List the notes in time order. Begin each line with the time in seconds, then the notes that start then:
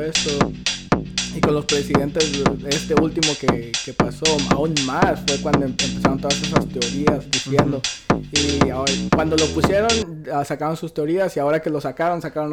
0.15 B1, open hi-hat
0.28 open hi-hat
0.41 kick
0.66 F#1, open hi-hat
0.92 B1, kick
1.18 open hi-hat
1.43 kick
1.69 B1, open hi-hat
1.95 kick
2.20 B1, open hi-hat
2.34 open hi-hat
2.46 kick
2.71 open hi-hat
2.97 kick
3.23 open hi-hat
3.48 kick
3.74 open hi-hat
4.00 kick
4.25 B1, open hi-hat
4.39 open hi-hat
4.51 kick
4.77 F#1, open hi-hat
5.02 B1, kick
5.28 open hi-hat
5.54 kick
5.79 B1, open hi-hat
6.05 B1, kick
6.30 open hi-hat
6.44 open hi-hat
6.56 kick
6.82 open hi-hat
7.07 kick
7.33 open hi-hat
7.59 kick
7.84 open hi-hat
8.10 kick
8.36 E2, open hi-hat
8.49 open hi-hat
8.61 kick
8.87 B1, open hi-hat
9.12 E2, kick
9.38 open hi-hat
9.64 kick
9.89 E2, open hi-hat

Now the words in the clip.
esto. Y con los presidentes este último que, que pasó aún más fue cuando em, empezaron todas esas teorías diciendo y ahora, cuando lo pusieron, ah, sacaron sus teorías y ahora que lo sacaron, sacaron